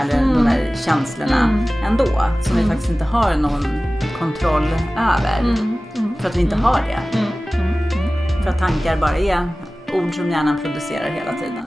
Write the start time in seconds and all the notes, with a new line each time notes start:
0.11 D1, kick, closed hi-hat
0.34 D1, snare
0.50 E4, kick, closed hi-hat
0.74 snare
0.89 snare, closed hi-hat
1.28 A1 F4, closed hi-hat
1.67 C5, closed hi-hat
2.06 kick, closed hi-hat
2.45 A1, snare, open hi-hat
2.67 kick
2.84 kick, closed hi-hat
3.23 D1, kick, closed hi-hat
3.46 D1, snare
3.62 G4, kick, closed hi-hat
3.84 kick
4.01 A4, snare, closed hi-hat
4.40 A1 F4, snare, closed hi-hat
4.63 snare
4.78 kick, closed hi-hat
5.17 snare, closed hi-hat
5.56 closed hi-hat
5.95 closed hi-hat
6.19 snare
6.34 G1, kick, closed hi-hat
6.58 G1, snare
6.73 E4, kick, closed hi-hat
6.97 snare
7.12 snare, closed hi-hat
7.47 G4
7.51 D2 F4, closed hi-hat
7.90 D5, closed hi-hat
8.29 kick, closed hi-hat
8.68 D1, snare, open hi-hat
8.90 kick
9.07 kick, closed hi-hat
9.88 D4
10.65 E4
11.04 F4